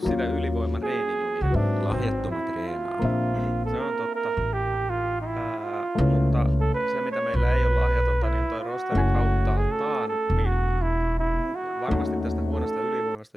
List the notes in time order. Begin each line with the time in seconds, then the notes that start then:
0.02 D#2 F#3 A#3 C#4
0.08 F4
0.83 G#4
1.41 C#2 F#4
1.50 G#2 F#3 C4 B4
1.56 D4 E5
1.91 G#1 C4
2.31 E4
2.68 F4
2.99 A#1 A#3 C4 D4
3.05 E5
3.65 A4
3.79 A#4
4.15 A#4
4.37 A1
4.53 G4
4.90 F4
5.21 D#4
5.26 E4
5.58 E4
5.64 F4
5.95 C#2 A3 B3
5.99 C#4 E4
6.60 A4
6.74 B4
7.11 C#5
7.34 B1 B4
8.23 E4
8.59 F#4
8.92 F#1 A3 C#4 E4
8.97 G#5
9.57 G#4
9.72 A4
10.08 A4
10.30 E1
10.45 F#4
10.82 E4
11.19 E4
11.55 F#4
11.88 D#2 A3 C#4 D#4
11.94 F#4
12.53 A4